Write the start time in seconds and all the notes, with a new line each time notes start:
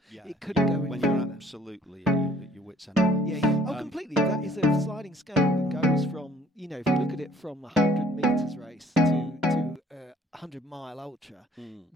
0.56 C#3 F#3 A3 C#4
1.03 C#3 F#3 A3 C#4
2.06 C#3 F#3 A3 C#4
2.96 D3 F#3 A3 D4
3.43 D3 F#3 A3 D4
4.16 D3 F#3 A3 D4
4.63 D3 F#3 A3 D4
5.36 D3 F#3 B3 C#4
5.83 D3 F#3 B3 C#4
6.86 D3 F#3 B3 C#4
7.76 E3 G#3 B3 C#4
8.23 E3 G#3 B3 C#4
8.96 E3 G#3 B3 C#4
9.43 E3 G#3 B3 C#4